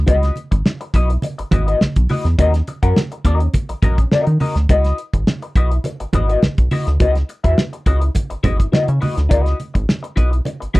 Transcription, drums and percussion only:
0.07 kick, closed hi-hat, muted conga
0.23 snare, closed hi-hat
0.36 closed hi-hat, muted conga
0.52 kick, closed hi-hat
0.66 snare, high conga
0.81 closed hi-hat
0.94 kick, closed hi-hat
1.10 closed hi-hat
1.22 closed hi-hat, muted conga
1.39 closed hi-hat
1.51 kick, closed hi-hat, low conga
1.68 closed hi-hat
1.81 snare, high conga
1.96 kick, closed hi-hat
2.09 open hi-hat, high conga
2.25 snare, closed hi-hat
2.39 kick, closed hi-hat, muted conga
2.54 snare, closed hi-hat
2.67 closed hi-hat, muted conga
2.83 kick, closed hi-hat
2.96 snare, high conga
3.12 closed hi-hat
3.25 kick, closed hi-hat
3.40 closed hi-hat
3.54 kick, closed hi-hat, muted conga
3.69 closed hi-hat
3.83 kick, closed hi-hat, low conga
3.98 kick, closed hi-hat
4.12 snare, high conga
4.27 closed hi-hat
4.40 open hi-hat, high conga
4.56 snare, closed hi-hat
4.69 kick, closed hi-hat, muted conga
4.84 snare, closed hi-hat
4.98 closed hi-hat
5.13 kick, closed hi-hat
5.27 snare, high conga
5.42 closed hi-hat
5.55 kick, closed hi-hat
5.71 closed hi-hat
5.84 closed hi-hat, muted conga
6.00 closed hi-hat
6.13 kick, closed hi-hat, low conga
6.29 closed hi-hat
6.43 snare, high conga
6.58 kick, closed hi-hat
6.71 open hi-hat, high conga
6.87 snare, closed hi-hat
7.00 kick, closed hi-hat, muted conga
7.15 snare, closed hi-hat
7.29 closed hi-hat
7.44 kick, closed hi-hat
7.58 snare, high conga
7.73 closed hi-hat
7.86 kick, closed hi-hat
8.02 closed hi-hat
8.15 kick, closed hi-hat, muted conga
8.30 closed hi-hat
8.44 kick, closed hi-hat, low conga
8.60 kick, closed hi-hat
8.73 snare, high conga
8.88 closed hi-hat
9.02 open hi-hat, high conga
9.17 snare, closed hi-hat
9.31 kick, closed hi-hat, muted conga
9.46 snare, closed hi-hat
9.60 closed hi-hat, muted conga
9.75 kick, closed hi-hat
9.89 snare, high conga
10.04 closed hi-hat
10.17 kick, closed hi-hat
10.33 closed hi-hat
10.45 closed hi-hat, muted conga
10.62 closed hi-hat
10.74 kick, closed hi-hat, low conga

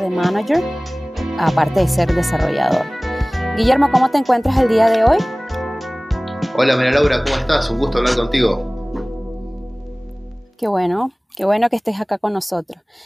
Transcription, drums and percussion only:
0.23 finger snap, snare, closed hi-hat
0.54 closed hi-hat
0.86 closed hi-hat
1.17 closed hi-hat
1.46 finger snap, snare, closed hi-hat
1.78 closed hi-hat
1.98 closed hi-hat
2.09 kick, closed hi-hat
2.40 kick, closed hi-hat
2.71 snare, closed hi-hat
3.02 closed hi-hat
3.21 kick
3.33 closed hi-hat
3.63 kick, closed hi-hat
3.95 snare, closed hi-hat
4.25 closed hi-hat
4.56 kick, closed hi-hat
4.88 closed hi-hat
5.07 kick
5.19 snare, closed hi-hat
5.49 closed hi-hat
5.81 closed hi-hat
6.11 kick, closed hi-hat
6.42 snare, closed hi-hat
6.73 closed hi-hat
6.93 closed hi-hat
7.04 kick, snare

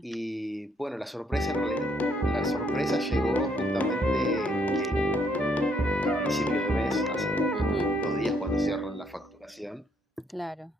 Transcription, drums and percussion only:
1.32 davul low
1.43 davul high
1.55 davul high
1.66 davul high
1.77 davul high
1.89 davul high
2.00 davul high
2.22 davul low
2.35 davul high
2.46 davul high
2.58 davul high
2.68 davul high
2.80 davul high
2.90 davul high
3.12 davul low
3.25 davul high
3.36 davul high
3.47 davul high
3.58 davul high
3.70 davul high
3.81 davul high
4.02 davul low
4.15 davul high
4.25 davul high
4.36 davul high
4.46 davul high
4.59 davul high
4.68 davul high
4.80 davul high
4.92 davul low
5.03 davul high
5.14 davul high
5.25 davul high
5.35 davul high
5.47 davul high
5.57 davul high
5.79 davul low
5.91 davul high
6.03 davul high
6.14 davul high
6.26 davul high
6.37 davul high
6.47 davul high
6.69 davul low
6.81 davul high
6.91 davul high
7.04 davul high
7.14 davul high
7.25 davul high
7.38 davul high
7.60 davul low
7.70 davul high
7.80 davul high
8.03 davul high
8.25 davul high
8.47 davul low

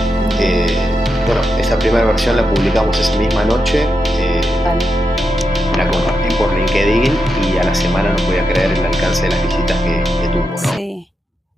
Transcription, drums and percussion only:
0.31 open hi-hat
0.68 open hi-hat
1.06 snare, open hi-hat
1.27 snare
1.43 open hi-hat
1.63 closed hi-hat
1.81 open hi-hat
2.18 open hi-hat
2.56 snare, open hi-hat
2.76 closed hi-hat
2.93 open hi-hat
3.13 closed hi-hat
3.31 open hi-hat
3.50 closed hi-hat
3.68 open hi-hat
4.05 open hi-hat
4.43 open hi-hat
4.80 open hi-hat
5.18 open hi-hat
5.38 closed hi-hat
5.55 open hi-hat
5.93 open hi-hat
6.30 open hi-hat
6.68 open hi-hat
7.06 snare, open hi-hat
7.26 snare
7.43 open hi-hat
7.63 closed hi-hat
7.80 open hi-hat
8.18 open hi-hat
8.55 snare, open hi-hat
8.75 closed hi-hat
8.93 open hi-hat
9.13 closed hi-hat
9.31 open hi-hat
9.51 closed hi-hat
9.68 open hi-hat
10.06 open hi-hat
10.64 snare

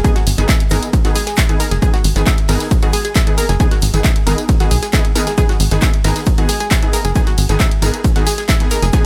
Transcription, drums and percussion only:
0.04 kick, closed hi-hat, ride, tambourine, shaker
0.16 snare, closed hi-hat, ride
0.27 open hi-hat, ride, tambourine, shaker
0.38 snare, closed hi-hat, ride, tambourine
0.48 kick, snare, clap, closed hi-hat, ride, tambourine, shaker
0.60 closed hi-hat, ride
0.70 open hi-hat, ride, tambourine, shaker
0.83 closed hi-hat, ride, tambourine
0.93 kick, closed hi-hat, ride, tambourine, shaker
1.05 snare, closed hi-hat, ride
1.15 open hi-hat, ride, tambourine, shaker
1.27 snare, closed hi-hat, ride, tambourine
1.37 kick, snare, clap, closed hi-hat, ride, tambourine, shaker
1.49 closed hi-hat, ride
1.60 open hi-hat, ride, tambourine, shaker
1.71 snare, closed hi-hat, ride, tambourine
1.82 kick, closed hi-hat, ride, tambourine, shaker
1.94 snare, closed hi-hat, ride
2.04 open hi-hat, ride, tambourine, shaker
2.16 snare, closed hi-hat, ride, tambourine
2.26 kick, snare, clap, closed hi-hat, ride, tambourine, shaker
2.38 closed hi-hat, ride
2.48 open hi-hat, ride, tambourine
2.60 snare, closed hi-hat, ride, tambourine
2.71 kick, closed hi-hat, ride, tambourine, shaker
2.83 closed hi-hat, ride
2.93 open hi-hat, ride, tambourine, shaker
3.05 closed hi-hat, ride, tambourine
3.15 kick, snare, clap, closed hi-hat, ride, tambourine, shaker
3.27 closed hi-hat, ride
3.38 open hi-hat, ride, tambourine, shaker
3.49 snare, closed hi-hat, ride, tambourine
3.60 kick, closed hi-hat, ride, tambourine, shaker
3.71 snare, closed hi-hat, ride
3.82 open hi-hat, ride, tambourine, shaker
3.93 snare, closed hi-hat, ride, tambourine
4.03 kick, snare, clap, closed hi-hat, ride, tambourine, shaker
4.16 closed hi-hat, ride
4.27 open hi-hat, ride, tambourine, shaker
4.38 closed hi-hat, ride, tambourine
4.49 kick, closed hi-hat, ride, tambourine, shaker
4.60 snare, closed hi-hat, ride
4.71 open hi-hat, ride, tambourine, shaker
4.83 snare, closed hi-hat, ride, tambourine
4.93 kick, snare, clap, closed hi-hat, ride, tambourine, shaker
5.05 closed hi-hat, ride
5.16 open hi-hat, ride, tambourine, shaker
5.27 snare, closed hi-hat, ride, tambourine
5.38 kick, closed hi-hat, ride, tambourine, shaker
5.49 snare, closed hi-hat, ride
5.60 open hi-hat, ride, tambourine, shaker
5.71 snare, closed hi-hat, ride, tambourine
5.81 kick, snare, clap, closed hi-hat, ride, tambourine, shaker
5.94 closed hi-hat, ride
6.04 open hi-hat, ride, tambourine
6.16 snare, closed hi-hat, ride, tambourine
6.26 kick, closed hi-hat, ride, tambourine, shaker
6.38 closed hi-hat, ride
6.49 open hi-hat, ride, tambourine, shaker
6.60 closed hi-hat, ride, tambourine
6.71 kick, snare, clap, closed hi-hat, ride, tambourine, shaker
6.83 closed hi-hat, ride
6.93 open hi-hat, ride, tambourine, shaker
7.04 snare, closed hi-hat, ride, tambourine
7.15 kick, closed hi-hat, ride, tambourine, shaker
7.27 snare, closed hi-hat, ride
7.38 open hi-hat, ride, tambourine, shaker
7.49 snare, closed hi-hat, ride, tambourine
7.60 kick, snare, clap, closed hi-hat, ride, tambourine, shaker
7.71 closed hi-hat, ride
7.82 open hi-hat, ride, tambourine, shaker
7.94 closed hi-hat, ride, tambourine
8.04 kick, closed hi-hat, ride, tambourine, shaker
8.16 snare, closed hi-hat, ride
8.26 open hi-hat, ride, tambourine, shaker
8.38 snare, closed hi-hat, ride, tambourine
8.48 kick, snare, clap, closed hi-hat, ride, tambourine, shaker
8.60 closed hi-hat, ride
8.71 open hi-hat, ride, tambourine, shaker
8.82 snare, closed hi-hat, ride, tambourine
8.93 kick, closed hi-hat, ride, tambourine, shaker

